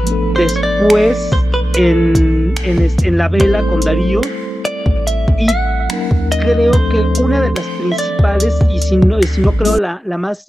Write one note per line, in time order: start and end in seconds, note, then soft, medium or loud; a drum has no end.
0.00 1.28 A1 loud
0.00 3.34 F3 medium
0.00 0.31 B4 medium
0.06 3.35 A3 medium
0.06 3.36 B3 medium
0.06 closed hi-hat medium
0.10 3.37 D4 medium
0.10 3.38 A4 medium
0.36 0.54 C5 medium
0.49 closed hi-hat medium
0.56 0.62 C#5 medium
0.63 1.32 D5 medium
0.90 finger snap loud
0.90 closed hi-hat medium
1.32 1.76 B1 medium
1.32 1.38 C5 medium
1.32 kick medium
1.54 1.59 B4 medium
1.74 1.96 C2 loud
1.74 2.95 A4 medium
1.74 closed hi-hat medium
1.95 2.14 B1 medium
2.15 2.75 B1 loud
2.15 kick medium
2.15 closed hi-hat medium
2.56 finger snap loud
2.56 closed hi-hat medium
2.78 2.98 B1 medium
2.78 kick medium
2.98 3.38 F2 loud
2.98 kick loud
2.98 closed hi-hat medium
3.36 5.84 G3 medium
3.36 5.85 A3 medium
3.36 kick loud
3.36 closed hi-hat medium
3.40 4.20 A1 loud
3.40 5.86 C4 medium
3.40 5.87 E4 medium
3.40 4.61 C5 medium
3.44 5.88 A4 medium
3.82 closed hi-hat medium
4.23 finger snap loud
4.23 closed hi-hat medium
4.65 5.06 D5 medium
4.65 closed hi-hat medium
4.86 5.26 A1 loud
4.86 kick medium
5.07 5.48 E5 medium
5.07 closed hi-hat medium
5.28 5.88 A1 loud
5.28 kick loud
5.48 6.28 F#5 loud
5.48 closed hi-hat medium
5.89 6.73 F#3 medium
5.89 6.73 A#3 medium
5.89 6.74 C#4 medium
5.89 6.74 D#4 medium
5.89 6.75 A#4 medium
5.89 finger snap loud
5.89 closed hi-hat medium
6.11 6.71 D#2 loud
6.11 kick medium
6.32 6.73 D#5 medium
6.32 closed hi-hat medium
6.70 7.53 D2 loud
6.70 9.59 F3 medium
6.70 9.60 A3 medium
6.70 7.52 C5 medium
6.70 kick loud
6.70 closed hi-hat medium
6.74 9.61 C4 medium
6.74 9.62 D4 medium
6.78 9.63 A4 medium
7.15 closed hi-hat medium
7.56 7.89 C5 medium
7.56 finger snap loud
7.56 closed hi-hat medium
7.92 7.98 E5 medium
7.98 9.19 D5 medium
7.98 closed hi-hat medium
8.19 8.59 D2 loud
8.19 kick medium
8.40 closed hi-hat medium
8.61 9.01 D2 loud
8.61 kick loud
8.82 closed hi-hat medium
9.02 9.42 D2 loud
9.02 kick medium
9.22 finger snap loud
9.22 closed hi-hat medium
9.44 9.79 A1 medium
9.44 kick medium
9.61 9.79 G3 medium
9.61 9.79 A3 medium
9.61 9.79 C4 medium
9.61 open hi-hat medium
9.67 9.79 E4 medium
9.67 9.79 A4 medium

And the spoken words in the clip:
después en, en, en La Vela con Darío, y creo que una de las principales, y si no, si no creo la, la más